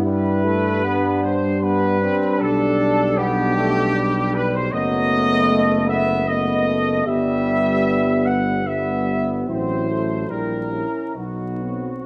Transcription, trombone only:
X:1
M:3/4
L:1/8
Q:1/4=76
K:G
V:1 name="Trombone"
G, A, B, z B, C | D2 B, A, G,2 | F,2 A, B, B, A, | G,3 z B,2 |
C A, G, ^C B,2 |]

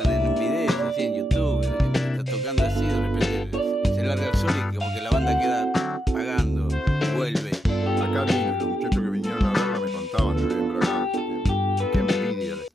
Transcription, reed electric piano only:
X:1
M:4/4
L:1/16
Q:"Swing 16ths" 1/4=95
K:Gmix
V:1 name="Reed electric piano"
[_B,DEG] [B,DEG] [B,DEG]3 z [B,DEG]6- [B,DEG] z3 | [B,DFA] [B,DFA] [B,DFA]3 z [B,DFA]6- [B,DFA] z3 | [CE^FA] [CEFA] [CEFA]3 z [CEFA]6- [CEFA] z3 | [B,DFA] [B,DFA] [B,DFA]3 z [B,DFA]6- [B,DFA] z3 |
[B,DFA] [B,DFA] [B,DFA]3 z [B,DFA]6- [B,DFA] z3 |]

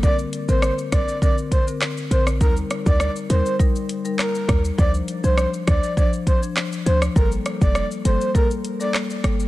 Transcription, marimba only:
X:1
M:4/4
L:1/16
Q:1/4=101
K:Gm
V:1 name="Marimba"
[D,CB] z2 [D,CB] z2 [D,CB] z [D,CB] z2 [D,CB]3 [D,CB]2 | [G,EB]3 [G,EB]3 [G,EB]2 [G,EB]3 [G,EB]3 [G,EB]2 | [F,Dc] z2 [F,Dc] z2 [F,Dc] z [F,Dc] z2 [F,Dc]3 [F,Dc]2 | [G,B,A]3 [G,B,A]3 [G,B,A]2 [G,B,A]3 [G,B,A]3 [G,B,A]2 |]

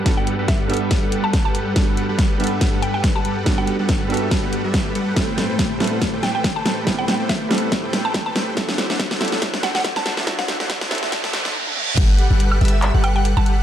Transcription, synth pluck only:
X:1
M:4/4
L:1/16
Q:"Swing 16ths" 1/4=141
K:G
V:1 name="Synth pluck"
z g z2 e3 z4 a z a3- | a3 z6 z g g z a z2 | z g z12 z2 | z8 z2 g g z a z2 |
z g z2 e3 z4 a z a3 | z8 z2 f f z a z2 | z f z12 z2 | z8 z2 g g z a z2 |]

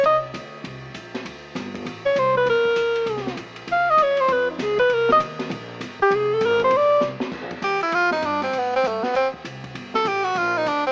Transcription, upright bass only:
X:1
M:4/4
L:1/8
Q:"Swing" 1/4=198
K:Bbmix
V:1 name="Upright bass" clef=bass
C,,2 D,,2 C,,2 B,,,2 | D,,2 G,,,2 =A,,,2 C,,2 | G,,,2 D,,2 C,,2 B,,,2 | _D,,2 E,,2 F,,2 D,,2 |
C,,2 E,,2 B,,,2 G,,, z | F,,,2 A,,,2 B,,,2 C,, z | [K:Bb] (3D,, B,,, G,,, E,, z F,,2 G,,2 | A,,2 G,, z E,,2 C,,2 |
G,,,2 A,,,2 B,,,2 D,,2 |]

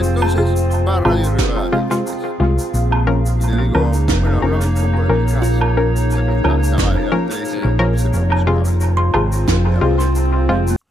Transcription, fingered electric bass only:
X:1
M:4/4
L:1/16
Q:"Swing 16ths" 1/4=89
K:Fm
V:1 name="Fingered electric bass" clef=bass
F,,,6 A,,,2 z6 C,, z | B,,,6 D,,2 F,,,2 F,,,4 B,,,2- | B,,,6 D,,2 F,,, z4 B,,,3 | F,,,6 A,,,2 F,,2 C,,4 F,,,2 |]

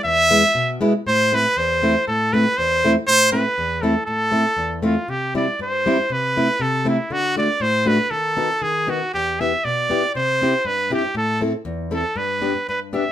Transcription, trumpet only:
X:1
M:2/4
L:1/16
Q:1/4=119
K:Am
V:1 name="Trumpet"
e6 z2 | c2 B2 c4 | A2 B2 c3 z | c2 B4 A2 |
A6 F2 | [K:C] G2 d2 c4 | B4 A2 E2 | ^F2 d2 c2 B2 |
A4 _A2 ^F2 | G2 e2 d4 | c4 B2 G2 | A2 z4 A2 |
B4 B2 e2 |]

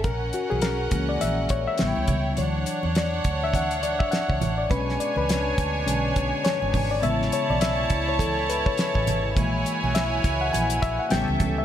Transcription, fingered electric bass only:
X:1
M:4/4
L:1/16
Q:"Swing 16ths" 1/4=103
K:Bdor
V:1 name="Fingered electric bass" clef=bass
^A,,,2 z B,,,3 C,,2 A,,,2 A,,, z =A,,, C,, C,,2 | D,,2 z E,,3 D,,4- D,, z2 C,, A,,,2 | B,,,2 z C,,3 D,,2 B,,,2 B,,, z2 G,,, G,,,2 | A,,,2 z B,,,3 C,,4- C,, z2 A,,, G,,,2 |
^A,,,2 z B,,,3 C,,2 A,,,2 A,,, z =A,,, C,, C,,2 |]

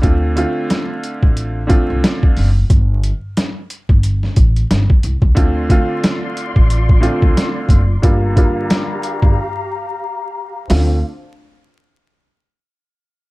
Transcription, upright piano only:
X:1
M:4/4
L:1/8
Q:"Swing 16ths" 1/4=90
K:Dm
V:1 name="Upright piano"
[D,A,CF] [D,A,CF]4 [D,A,CF]2 z | z8 | [D,A,CF] [D,A,CF]4 [D,A,CF]2 z | [D,G,B,F] [D,G,B,F]3 z4 |
[D,A,CF] z6 z |]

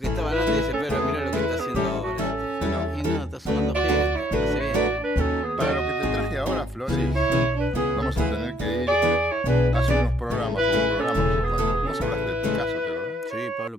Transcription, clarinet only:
X:1
M:4/4
L:1/8
Q:"Swing" 1/4=140
K:A
V:1 name="Clarinet"
z B2 A G A B G | =G F A4 z2 | z d2 c B c d B | A G ^d4 z2 |
z c2 B G A B z | z d2 c B c d z | z B2 A2 G2 A | B6 c2 |]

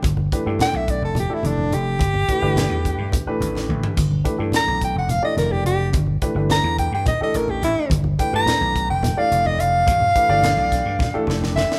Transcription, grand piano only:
X:1
M:7/8
L:1/16
Q:1/4=107
K:Gmix
V:1 name="Grand piano"
z2 [E,A,DGB] [E,A,DGA]4- [E,A,DGA] z [E,A,DGA]4- [E,A,DGA] | z2 [E,A,DGB] [E,A,DGB]4- [E,A,DGB] z [E,A,DGB]4- [E,A,DGB] | z2 [E,A,DGB] [E,A,DGA]4- [E,A,DGA] z [E,A,DGd]4- [E,A,DGd] | z2 [E,A,DGB] [E,A,DGB]4- [E,A,DGB] z [E,A,DGA]4- [E,A,DGA] |
z2 [E,A,DGB] [E,A,DGB]4- [E,A,DGB] z [E,A,DGd]4- [E,A,DGd]- | [E,A,DGd] z [E,A,DGB] [E,A,DGd]4- [E,A,DGd] z [E,A,DGA]4- [E,A,DGA] |]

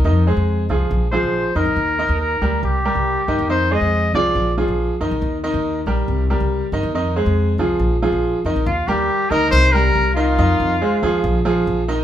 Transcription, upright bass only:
X:1
M:4/4
L:1/16
Q:1/4=139
K:Eb
V:1 name="Upright bass" clef=bass
F,,3 F,,3 C,,2 B,,,3 B,,,2 z F,, B,,, | E,,3 E,,3 D,,2 C,,3 C,,2 z G,, E,, | F,,3 F,,3 C,,2 B,,,3 B,,,2 z F,, B,,, | E,,3 E,,3 B,,,2 C,,3 C,,2 z G,, E,, |
F,,3 F,,3 C,,2 B,,,3 B,,,2 z F,, B,,, | E,,2 E,,2 z2 D,,2 C,,4 C,,4 | F,,2 F,,2 z2 E,,2 B,,,4 B,,,4 |]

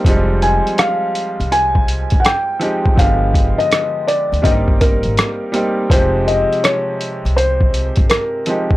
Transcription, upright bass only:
X:1
M:4/4
L:1/16
Q:"Swing 16ths" 1/4=82
K:Fm
V:1 name="Upright bass" clef=bass
F,,,3 z4 C,,4 G,,, z4 | G,,,3 z4 =D,, G,,,3 A,,, z4 | F,,,3 z4 C,,4 G,,, z4 |]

